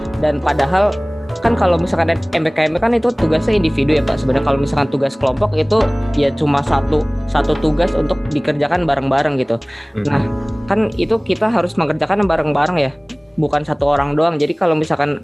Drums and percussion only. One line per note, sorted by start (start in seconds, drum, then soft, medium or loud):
0.14 cajon bass medium
0.43 cajon slap soft
0.59 cajon slap loud
1.00 cajon slap soft
1.29 cajon bass medium
1.45 cajon bass medium
1.87 cajon slap soft
2.16 cajon bass medium
2.33 cajon slap loud
2.76 cajon slap soft
3.04 cajon slap soft
3.19 cajon bass loud
3.63 cajon slap soft
3.91 cajon slap soft
4.08 cajon slap loud
4.49 cajon slap soft
4.77 cajon bass medium
4.93 cajon slap soft
5.21 cajon bass medium
5.37 cajon bass medium
5.81 cajon slap loud
6.24 cajon slap soft
6.52 cajon slap soft
6.67 cajon bass loud
7.11 cajon slap soft
7.55 cajon slap loud
7.97 cajon slap soft
8.25 cajon bass medium
10.15 cajon slap medium